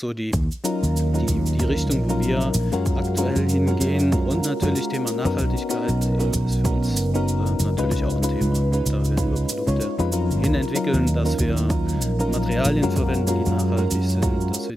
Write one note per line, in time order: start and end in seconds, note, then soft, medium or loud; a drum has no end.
0.33 0.47 D#2 medium
0.33 kick loud
0.33 cabasa soft
0.51 cabasa soft
0.64 1.10 F#3 medium
0.64 1.10 C#4 medium
0.64 1.10 D#4 medium
0.64 1.10 F4 medium
0.64 1.10 A#4 medium
0.64 cabasa medium
0.83 1.23 D#2 medium
0.83 cabasa soft
0.97 cabasa soft
1.14 1.56 F#3 medium
1.14 1.56 C#4 medium
1.14 1.56 D#4 medium
1.14 1.56 F4 medium
1.14 1.57 A#4 medium
1.14 cabasa soft
1.28 1.91 D#2 medium
1.28 kick medium
1.28 cabasa medium
1.46 cabasa soft
1.59 2.05 F#3 medium
1.59 2.05 C#4 medium
1.59 2.05 D#4 medium
1.59 2.05 F4 medium
1.59 2.05 A#4 medium
1.59 kick loud
1.59 cabasa soft
1.78 cabasa soft
1.91 2.49 A#1 medium
1.91 cabasa medium
2.09 2.68 F#3 medium
2.09 2.68 C#4 medium
2.09 2.68 D#4 medium
2.09 2.68 F4 medium
2.09 2.69 A#4 medium
2.09 cabasa soft
2.23 cabasa soft
2.41 cabasa soft
2.54 2.68 A#1 medium
2.54 cabasa medium
2.72 3.29 F#2 medium
2.72 3.14 G#3 medium
2.72 3.14 C#4 medium
2.72 3.14 F4 medium
2.72 3.15 F#4 medium
2.72 3.15 A#4 medium
2.72 cabasa soft
2.86 kick loud
2.86 cabasa soft
3.04 cabasa soft
3.17 3.63 G#3 medium
3.17 3.63 C#4 medium
3.17 3.63 F4 medium
3.17 3.63 F#4 medium
3.17 3.63 A#4 medium
3.17 cabasa medium
3.36 3.76 F#2 medium
3.36 cabasa soft
3.49 cabasa soft
3.67 4.09 G#3 medium
3.67 4.09 C#4 medium
3.67 4.09 F4 medium
3.67 4.09 F#4 medium
3.67 4.09 A#4 medium
3.67 cabasa soft
3.81 4.39 F#2 medium
3.81 cabasa medium
3.99 cabasa soft
4.11 4.57 G#3 medium
4.11 4.58 C#4 medium
4.11 4.58 F4 medium
4.11 4.58 F#4 medium
4.11 4.58 A#4 medium
4.11 kick loud
4.11 cabasa soft
4.31 cabasa soft
4.44 cabasa medium
4.62 4.72 F#2 medium
4.62 5.21 G#3 medium
4.62 5.21 C#4 medium
4.62 5.21 F4 medium
4.62 5.21 F#4 medium
4.62 5.21 A#4 medium
4.62 cabasa soft
4.76 cabasa soft
4.94 cabasa soft
5.07 cabasa medium
5.25 5.35 F#2 medium
5.25 5.67 B3 medium
5.25 5.67 C#4 medium
5.25 5.67 D#4 medium
5.25 5.67 F#4 medium
5.25 5.68 A#4 medium
5.25 cabasa soft
5.39 5.52 B1 medium
5.39 kick loud
5.39 cabasa soft
5.57 cabasa soft
5.69 6.15 B3 medium
5.69 6.15 C#4 medium
5.69 6.16 D#4 medium
5.69 6.16 F#4 medium
5.69 6.16 A#4 medium
5.69 cabasa medium
5.88 6.28 B1 medium
5.88 cabasa soft
6.02 cabasa soft
6.19 6.61 B3 medium
6.19 6.61 C#4 medium
6.19 6.61 D#4 medium
6.19 6.62 F#4 medium
6.19 6.62 A#4 medium
6.19 cabasa soft
6.33 6.96 B1 medium
6.33 kick medium
6.33 cabasa medium
6.52 cabasa soft
6.64 7.10 B3 medium
6.64 7.10 C#4 medium
6.64 7.10 D#4 medium
6.64 7.11 F#4 medium
6.64 7.11 A#4 medium
6.64 kick loud
6.64 cabasa soft
6.83 cabasa soft
6.96 7.54 F#1 medium
6.96 cabasa medium
7.14 7.73 B3 medium
7.14 7.73 C#4 medium
7.14 7.73 D#4 medium
7.14 7.74 F#4 medium
7.14 7.74 A#4 medium
7.14 cabasa soft
7.28 cabasa soft
7.46 cabasa soft
7.60 7.73 F#1 medium
7.60 cabasa medium
7.77 8.34 C#2 medium
7.77 8.19 G#3 medium
7.77 8.20 C#4 medium
7.77 8.20 D#4 medium
7.77 8.20 F4 medium
7.77 8.20 B4 loud
7.77 cabasa soft
7.91 kick loud
7.91 cabasa soft
8.10 cabasa soft
8.22 8.68 G#3 medium
8.22 8.68 C#4 medium
8.22 8.68 D#4 medium
8.22 8.68 F4 medium
8.22 8.69 B4 medium
8.22 cabasa medium
8.41 8.81 C#2 medium
8.41 cabasa soft
8.55 cabasa soft
8.72 9.14 G#3 medium
8.72 9.14 C#4 medium
8.72 9.14 D#4 medium
8.72 9.15 F4 medium
8.72 9.15 B4 medium
8.72 cabasa soft
8.86 9.44 C#2 medium
8.86 cabasa medium
9.04 cabasa soft
9.17 9.63 G#3 medium
9.17 9.63 C#4 medium
9.17 9.63 D#4 medium
9.17 9.63 F4 medium
9.17 9.63 B4 medium
9.17 kick loud
9.17 cabasa soft
9.36 cabasa soft
9.49 cabasa medium
9.66 9.77 C#2 medium
9.66 9.94 G#3 medium
9.66 9.94 C#4 medium
9.66 9.94 D#4 medium
9.66 9.95 F4 medium
9.66 9.95 C#5 medium
9.66 cabasa soft
9.81 cabasa soft
9.98 10.32 F2 medium
9.98 10.09 G#3 medium
9.98 10.09 C#4 medium
9.98 10.09 D#4 medium
9.98 10.09 F4 medium
9.98 10.10 B4 loud
9.98 cabasa soft
10.11 10.72 F#3 medium
10.11 10.72 C#4 medium
10.11 10.72 D#4 medium
10.11 10.72 F4 medium
10.11 10.73 A#4 medium
10.11 cabasa medium
10.30 10.41 G#1 medium
10.30 cabasa soft
10.44 10.58 D#2 medium
10.44 kick loud
10.44 cabasa soft
10.62 cabasa soft
10.74 11.20 F#3 medium
10.74 11.21 C#4 medium
10.74 11.21 D#4 medium
10.74 11.21 F4 medium
10.74 11.21 A#4 medium
10.74 cabasa medium
10.93 11.33 D#2 medium
10.93 cabasa soft
11.07 cabasa soft
11.24 11.66 F#3 medium
11.24 11.67 C#4 medium
11.24 11.67 D#4 medium
11.24 11.67 F4 medium
11.24 11.67 A#4 medium
11.24 cabasa soft
11.39 12.02 D#2 medium
11.39 kick medium
11.39 cabasa medium
11.57 cabasa soft
11.69 12.15 F#3 medium
11.69 12.15 C#4 medium
11.69 12.15 D#4 medium
11.69 12.16 F4 medium
11.69 12.16 A#4 medium
11.69 kick loud
11.69 cabasa soft
11.89 cabasa soft
12.02 12.60 A#1 medium
12.02 cabasa medium
12.19 12.78 F#3 medium
12.19 12.78 C#4 medium
12.19 12.79 D#4 medium
12.19 12.79 F4 medium
12.19 12.79 A#4 medium
12.19 cabasa soft
12.33 cabasa soft
12.51 cabasa soft
12.65 12.79 A#1 medium
12.65 cabasa medium
12.82 13.39 F#2 medium
12.82 13.24 G#3 medium
12.82 13.25 C#4 medium
12.82 13.25 F4 medium
12.82 13.25 F#4 medium
12.82 13.25 A#4 loud
12.82 cabasa soft
12.96 kick medium
12.96 cabasa soft
13.14 cabasa soft
13.27 13.73 G#3 medium
13.27 13.73 C#4 medium
13.27 13.73 F4 medium
13.27 13.74 F#4 medium
13.27 13.74 A#4 medium
13.27 cabasa medium
13.46 13.86 F#2 medium
13.46 cabasa soft
13.59 cabasa soft
13.77 14.19 G#3 medium
13.77 14.19 C#4 medium
13.77 14.19 F4 medium
13.77 14.20 F#4 medium
13.77 14.20 A#4 medium
13.77 cabasa soft
13.91 14.49 F#2 medium
13.91 cabasa medium
14.09 cabasa soft
14.22 14.68 G#3 medium
14.22 14.68 C#4 medium
14.22 14.68 F4 medium
14.22 14.68 F#4 medium
14.22 14.68 A#4 medium
14.22 kick loud
14.22 cabasa soft
14.41 cabasa soft
14.54 cabasa medium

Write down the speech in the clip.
so die, die, die Richtung, wo wir aktuell hingehen. Und natürlich Thema Nachhaltigkeit äh, ist für uns äh, natürlich auch ein Thema. Da werden wir Produkte hinentwickeln, dass wir Materialien verwenden, die nachhaltig sind, dass wir